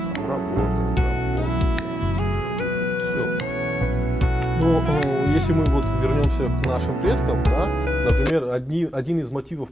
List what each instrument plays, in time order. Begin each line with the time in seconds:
Already playing: ambient pad E3 F#3 A3 C#4 F#4, alto saxophone E4
0.15 grand piano F#3 C#4 E4 G#4 A4, finger snap, closed hi-hat
0.56 fingered electric bass A#1, grand piano F#3 C#4 E4 G#4 A4
0.96 fingered electric bass B1, grand piano B2 B3 C#4 E4 A4, ambient pad B3, alto saxophone F#4, kick, closed hi-hat
1.37 alto saxophone E4, closed hi-hat
1.61 kick
1.77 finger snap, muted fingered electric bass stroke, closed hi-hat
2.02 fingered electric bass F#1
2.18 alto saxophone G#4, closed hi-hat
2.58 alto saxophone B4, closed hi-hat
3.00 closed hi-hat
3.40 grand piano B2 B3 C#4 E4 A4, alto saxophone C#5, finger snap, closed hi-hat
3.81 fingered electric bass A#1, grand piano B3 C#4 E4 B4
4.21 fingered electric bass B1, grand piano B2 B3 C#4 E4 A4, alto saxophone F#4, kick, closed hi-hat
4.61 alto saxophone E4, closed hi-hat
4.86 alto saxophone F#4
5.02 finger snap, muted fingered electric bass stroke, closed hi-hat
5.26 fingered electric bass F#1
5.43 alto saxophone E4, closed hi-hat
5.66 kick
5.83 fingered electric bass G#1, closed hi-hat
6.07 fingered electric bass A1
6.24 kick, closed hi-hat
6.48 fingered electric bass B1
6.64 fingered electric bass E2, grand piano B2 B3 C#4 E4 A4, finger snap, closed hi-hat
7.04 fingered electric bass C2, grand piano B2 B3 C#4 E4 A4
7.45 fingered electric bass C#2, grand piano C#3 C#4 D#4 E4 B4, ambient pad C#3 E3 G#3 B3 C#4, alto saxophone G#4, kick, closed hi-hat
7.87 alto saxophone B4
8.09 muted fingered electric bass stroke, kick
8.26 snare, closed hi-hat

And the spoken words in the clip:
Там работа, там хобби, там, либо любовь. Все. Ну, э, если мы вот вернемся к нашим предкам, да, например, одни, один из мотивов,